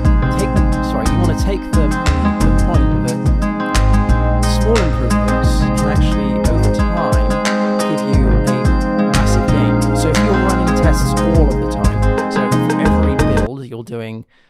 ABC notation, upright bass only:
X:1
M:4/4
L:1/8
Q:"Swing 16ths" 1/4=89
K:Ab
V:1 name="Upright bass" clef=bass
B,,,3 A,,, z2 E,, _G,,, | A,,, z2 A,,, B,,,4- | B,,,3 A,,, z4 | A,,, z2 A,,, B,,,4- |
B,,,3 A,,, z2 E,, _G,,, |]